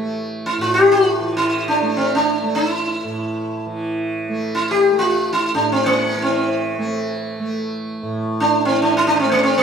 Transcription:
Already playing: A2 E3 A3
0.46 E4
0.58 A2 F4
0.74 G4
0.92 F4
1.20 E3
1.37 E4
1.68 D4
1.82 A3
1.97 C4
2.15 D4
2.42 A3
2.55 E4
3.04 A2
3.66 E3
4.29 A3
4.55 E4
4.71 G4
4.91 A3
4.99 F4
5.33 E4
5.54 A2 D4
5.72 C4
5.86 A#3
6.16 E3
6.22 C4
6.78 A3
7.39 A3
8.03 A2
8.40 D4
8.65 E3 C4
8.82 D4
8.97 E4
9.07 D4
9.16 C4 D4
9.25 A3
9.32 A#3
9.43 C4
9.58 A#3

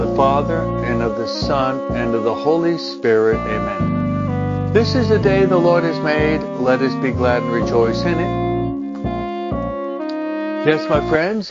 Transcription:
Already playing: G#3
0.00 A#1 C#4 F4 C5 C#5
1.34 D#4
1.42 A#1 C#4
1.89 A#1
3.32 A#1 D4
3.79 G1 F3 A3 B3 D4
4.28 B3
4.68 B3
4.75 A3
5.21 C2 D#3 G3 A#3 C4
6.18 C2
6.66 A#3
7.06 C#4
7.13 F2 C4
7.60 A#1 G#3 C#4 F4 C5
8.10 F4
9.04 A#1 F4
9.51 A#1 C#4
9.99 D#4
10.94 A#1 F4

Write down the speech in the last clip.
the Father, and of the Son, and of the Holy Spirit. Amen. This is the day the Lord has made. Let us be glad and rejoice in it. Yes, my friends,